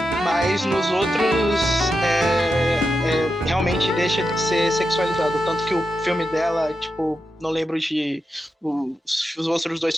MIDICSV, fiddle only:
0, 0, Header, 1, 2, 480
1, 0, Start_track
1, 0, Tempo, 299850
1, 184, Time_signature, 4, 2, 24, 8
1, 15862, End_track
2, 0, Start_track
2, 0, Title_t, "Fiddle"
2, 0, Program_c, 0, 110
2, 0, Note_on_c, 0, 64, 88
2, 208, Note_on_c, 0, 66, 97
2, 232, Note_off_c, 0, 64, 0
2, 504, Note_on_c, 0, 62, 90
2, 528, Note_off_c, 0, 66, 0
2, 950, Note_off_c, 0, 62, 0
2, 959, Note_on_c, 0, 60, 85
2, 1141, Note_on_c, 0, 64, 90
2, 1165, Note_off_c, 0, 60, 0
2, 1622, Note_off_c, 0, 64, 0
2, 1632, Note_on_c, 0, 62, 98
2, 1903, Note_on_c, 0, 66, 102
2, 1927, Note_off_c, 0, 62, 0
2, 2101, Note_on_c, 0, 64, 104
2, 2125, Note_off_c, 0, 66, 0
2, 2388, Note_off_c, 0, 64, 0
2, 2398, Note_on_c, 0, 64, 103
2, 2880, Note_on_c, 0, 66, 98
2, 2904, Note_off_c, 0, 64, 0
2, 3070, Note_on_c, 0, 67, 107
2, 3094, Note_off_c, 0, 66, 0
2, 3545, Note_on_c, 0, 69, 104
2, 3569, Note_off_c, 0, 67, 0
2, 3839, Note_on_c, 0, 68, 105
2, 3863, Note_off_c, 0, 69, 0
2, 5464, Note_off_c, 0, 68, 0
2, 5930, Note_on_c, 0, 69, 102
2, 10992, Note_off_c, 0, 69, 0
2, 15862, End_track
0, 0, End_of_file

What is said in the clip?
mas nos outros é, é, realmente deixa de ser sexualizado. Tanto que o filme dela, tipo, não lembro de. Os, os outros dois